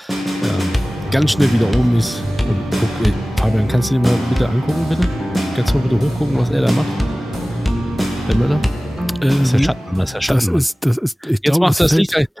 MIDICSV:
0, 0, Header, 1, 4, 480
1, 0, Start_track
1, 0, Key_signature, -2, "minor"
1, 0, Tempo, 658617
1, 541, Time_signature, 4, 2, 24, 8
1, 8190, End_track
2, 0, Start_track
2, 0, Title_t, "Steel-string acoustic guitar"
2, 0, Program_c, 0, 25
2, 537, Note_on_c, 0, 43, 62
2, 778, Note_on_c, 0, 50, 62
2, 1010, Note_off_c, 0, 50, 0
2, 1019, Note_on_c, 0, 50, 66
2, 1264, Note_on_c, 0, 58, 60
2, 1500, Note_on_c, 0, 62, 64
2, 1731, Note_off_c, 0, 58, 0
2, 1740, Note_off_c, 0, 43, 0
2, 1740, Note_on_c, 0, 58, 61
2, 1967, Note_off_c, 0, 50, 0
2, 1976, Note_on_c, 0, 50, 68
2, 2225, Note_on_c, 0, 55, 65
2, 2456, Note_off_c, 0, 50, 0
2, 2459, Note_on_c, 0, 48, 64
2, 2462, Note_off_c, 0, 58, 0
2, 2462, Note_off_c, 0, 62, 0
2, 2464, Note_off_c, 0, 55, 0
2, 2696, Note_on_c, 0, 55, 65
2, 2936, Note_off_c, 0, 48, 0
2, 2945, Note_on_c, 0, 48, 62
2, 3175, Note_on_c, 0, 60, 61
2, 3418, Note_on_c, 0, 63, 69
2, 3651, Note_off_c, 0, 60, 0
2, 3659, Note_on_c, 0, 60, 66
2, 3890, Note_off_c, 0, 48, 0
2, 3898, Note_on_c, 0, 48, 67
2, 3902, Note_off_c, 0, 55, 0
2, 4140, Note_on_c, 0, 46, 66
2, 4142, Note_off_c, 0, 48, 0
2, 4142, Note_off_c, 0, 63, 0
2, 4143, Note_off_c, 0, 60, 0
2, 4375, Note_off_c, 0, 46, 0
2, 4384, Note_on_c, 0, 46, 67
2, 4624, Note_on_c, 0, 50, 65
2, 4850, Note_off_c, 0, 50, 0
2, 4858, Note_on_c, 0, 50, 68
2, 5096, Note_on_c, 0, 58, 61
2, 5339, Note_off_c, 0, 46, 0
2, 5342, Note_off_c, 0, 58, 0
2, 5343, Note_off_c, 0, 50, 0
2, 5347, Note_on_c, 0, 46, 58
2, 5584, Note_on_c, 0, 58, 64
2, 5818, Note_on_c, 0, 50, 66
2, 6055, Note_on_c, 0, 55, 65
2, 6290, Note_off_c, 0, 50, 0
2, 6298, Note_on_c, 0, 50, 61
2, 6300, Note_off_c, 0, 55, 0
2, 6305, Note_off_c, 0, 58, 0
2, 6306, Note_off_c, 0, 46, 0
2, 6539, Note_on_c, 0, 53, 66
2, 6762, Note_off_c, 0, 50, 0
2, 6771, Note_on_c, 0, 50, 67
2, 7017, Note_on_c, 0, 57, 64
2, 7250, Note_off_c, 0, 50, 0
2, 7253, Note_on_c, 0, 48, 60
2, 7260, Note_off_c, 0, 57, 0
2, 7261, Note_off_c, 0, 53, 0
2, 7491, Note_on_c, 0, 60, 61
2, 7724, Note_off_c, 0, 48, 0
2, 7733, Note_on_c, 0, 48, 68
2, 7971, Note_on_c, 0, 55, 64
2, 8190, Note_off_c, 0, 48, 0
2, 8190, Note_off_c, 0, 55, 0
2, 8190, Note_off_c, 0, 60, 0
2, 8190, End_track
3, 0, Start_track
3, 0, Title_t, "Picked electric bass"
3, 0, Program_c, 1, 34
3, 546, Note_on_c, 1, 31, 88
3, 768, Note_off_c, 1, 31, 0
3, 789, Note_on_c, 1, 31, 77
3, 1010, Note_off_c, 1, 31, 0
3, 1027, Note_on_c, 1, 31, 82
3, 1137, Note_off_c, 1, 31, 0
3, 1153, Note_on_c, 1, 41, 78
3, 1260, Note_off_c, 1, 41, 0
3, 1264, Note_on_c, 1, 34, 90
3, 1487, Note_off_c, 1, 34, 0
3, 1624, Note_on_c, 1, 31, 84
3, 1735, Note_off_c, 1, 31, 0
3, 1744, Note_on_c, 1, 29, 77
3, 2435, Note_off_c, 1, 29, 0
3, 2464, Note_on_c, 1, 36, 93
3, 2689, Note_off_c, 1, 36, 0
3, 2706, Note_on_c, 1, 36, 83
3, 2817, Note_off_c, 1, 36, 0
3, 2951, Note_on_c, 1, 41, 94
3, 3173, Note_off_c, 1, 41, 0
3, 3421, Note_on_c, 1, 39, 83
3, 3648, Note_off_c, 1, 39, 0
3, 3787, Note_on_c, 1, 43, 74
3, 3899, Note_off_c, 1, 43, 0
3, 3903, Note_on_c, 1, 41, 92
3, 4016, Note_off_c, 1, 41, 0
3, 4138, Note_on_c, 1, 34, 91
3, 4593, Note_off_c, 1, 34, 0
3, 4628, Note_on_c, 1, 34, 82
3, 4852, Note_off_c, 1, 34, 0
3, 4870, Note_on_c, 1, 34, 83
3, 4980, Note_off_c, 1, 34, 0
3, 4985, Note_on_c, 1, 43, 83
3, 5098, Note_off_c, 1, 43, 0
3, 5102, Note_on_c, 1, 38, 88
3, 5217, Note_off_c, 1, 38, 0
3, 5349, Note_on_c, 1, 34, 96
3, 5460, Note_off_c, 1, 34, 0
3, 5464, Note_on_c, 1, 34, 88
3, 5577, Note_off_c, 1, 34, 0
3, 5582, Note_on_c, 1, 29, 76
3, 6275, Note_off_c, 1, 29, 0
3, 6299, Note_on_c, 1, 38, 92
3, 6527, Note_off_c, 1, 38, 0
3, 6544, Note_on_c, 1, 38, 80
3, 6657, Note_off_c, 1, 38, 0
3, 6786, Note_on_c, 1, 38, 89
3, 7010, Note_off_c, 1, 38, 0
3, 7265, Note_on_c, 1, 36, 85
3, 7488, Note_off_c, 1, 36, 0
3, 7623, Note_on_c, 1, 43, 74
3, 7735, Note_off_c, 1, 43, 0
3, 7744, Note_on_c, 1, 36, 89
3, 7967, Note_off_c, 1, 36, 0
3, 8190, End_track
4, 0, Start_track
4, 0, Title_t, "Drums"
4, 67, Note_on_c, 9, 38, 68
4, 140, Note_off_c, 9, 38, 0
4, 189, Note_on_c, 9, 38, 69
4, 261, Note_off_c, 9, 38, 0
4, 307, Note_on_c, 9, 38, 84
4, 380, Note_off_c, 9, 38, 0
4, 429, Note_on_c, 9, 38, 88
4, 502, Note_off_c, 9, 38, 0
4, 541, Note_on_c, 9, 46, 49
4, 544, Note_on_c, 9, 36, 104
4, 614, Note_off_c, 9, 46, 0
4, 616, Note_off_c, 9, 36, 0
4, 1019, Note_on_c, 9, 46, 49
4, 1024, Note_on_c, 9, 38, 95
4, 1092, Note_off_c, 9, 46, 0
4, 1097, Note_off_c, 9, 38, 0
4, 1263, Note_on_c, 9, 36, 78
4, 1336, Note_off_c, 9, 36, 0
4, 1505, Note_on_c, 9, 46, 49
4, 1578, Note_off_c, 9, 46, 0
4, 1742, Note_on_c, 9, 36, 74
4, 1815, Note_off_c, 9, 36, 0
4, 1980, Note_on_c, 9, 46, 50
4, 1985, Note_on_c, 9, 38, 106
4, 2053, Note_off_c, 9, 46, 0
4, 2058, Note_off_c, 9, 38, 0
4, 2222, Note_on_c, 9, 36, 84
4, 2295, Note_off_c, 9, 36, 0
4, 2458, Note_on_c, 9, 46, 47
4, 2462, Note_on_c, 9, 36, 101
4, 2531, Note_off_c, 9, 46, 0
4, 2534, Note_off_c, 9, 36, 0
4, 2943, Note_on_c, 9, 46, 45
4, 2948, Note_on_c, 9, 38, 97
4, 3016, Note_off_c, 9, 46, 0
4, 3021, Note_off_c, 9, 38, 0
4, 3180, Note_on_c, 9, 36, 73
4, 3253, Note_off_c, 9, 36, 0
4, 3417, Note_on_c, 9, 46, 47
4, 3490, Note_off_c, 9, 46, 0
4, 3661, Note_on_c, 9, 36, 75
4, 3734, Note_off_c, 9, 36, 0
4, 3898, Note_on_c, 9, 46, 47
4, 3903, Note_on_c, 9, 38, 107
4, 3971, Note_off_c, 9, 46, 0
4, 3976, Note_off_c, 9, 38, 0
4, 4140, Note_on_c, 9, 36, 101
4, 4213, Note_off_c, 9, 36, 0
4, 4378, Note_on_c, 9, 46, 46
4, 4451, Note_off_c, 9, 46, 0
4, 4858, Note_on_c, 9, 46, 46
4, 4863, Note_on_c, 9, 38, 107
4, 4931, Note_off_c, 9, 46, 0
4, 4936, Note_off_c, 9, 38, 0
4, 5102, Note_on_c, 9, 36, 76
4, 5174, Note_off_c, 9, 36, 0
4, 5345, Note_on_c, 9, 46, 50
4, 5418, Note_off_c, 9, 46, 0
4, 5581, Note_on_c, 9, 36, 79
4, 5654, Note_off_c, 9, 36, 0
4, 5819, Note_on_c, 9, 46, 52
4, 5824, Note_on_c, 9, 38, 106
4, 5892, Note_off_c, 9, 46, 0
4, 5897, Note_off_c, 9, 38, 0
4, 6060, Note_on_c, 9, 36, 84
4, 6133, Note_off_c, 9, 36, 0
4, 6290, Note_on_c, 9, 46, 52
4, 6297, Note_on_c, 9, 36, 109
4, 6363, Note_off_c, 9, 46, 0
4, 6370, Note_off_c, 9, 36, 0
4, 6770, Note_on_c, 9, 46, 48
4, 6776, Note_on_c, 9, 38, 103
4, 6843, Note_off_c, 9, 46, 0
4, 6848, Note_off_c, 9, 38, 0
4, 7017, Note_on_c, 9, 36, 78
4, 7090, Note_off_c, 9, 36, 0
4, 7252, Note_on_c, 9, 46, 46
4, 7325, Note_off_c, 9, 46, 0
4, 7493, Note_on_c, 9, 36, 78
4, 7566, Note_off_c, 9, 36, 0
4, 7728, Note_on_c, 9, 46, 44
4, 7733, Note_on_c, 9, 38, 106
4, 7800, Note_off_c, 9, 46, 0
4, 7806, Note_off_c, 9, 38, 0
4, 7972, Note_on_c, 9, 38, 56
4, 8045, Note_off_c, 9, 38, 0
4, 8092, Note_on_c, 9, 38, 74
4, 8165, Note_off_c, 9, 38, 0
4, 8190, End_track
0, 0, End_of_file